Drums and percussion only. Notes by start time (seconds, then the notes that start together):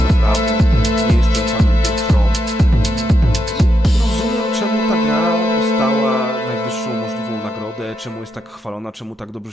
0.10 kick, shaker
0.35 closed hi-hat, shaker
0.47 shaker
0.60 kick, shaker
0.72 mid tom
0.85 closed hi-hat, shaker
0.97 shaker
1.10 kick, shaker
1.35 closed hi-hat, shaker
1.47 shaker
1.60 kick, shaker
1.85 closed hi-hat, shaker
1.97 shaker
2.10 kick, shaker
2.35 closed hi-hat, shaker
2.47 shaker
2.60 kick, shaker
2.72 mid tom
2.85 closed hi-hat, shaker
2.97 shaker
3.10 kick, shaker
3.22 mid tom
3.35 closed hi-hat, shaker
3.47 shaker
3.60 kick, closed hi-hat, shaker
3.85 kick, crash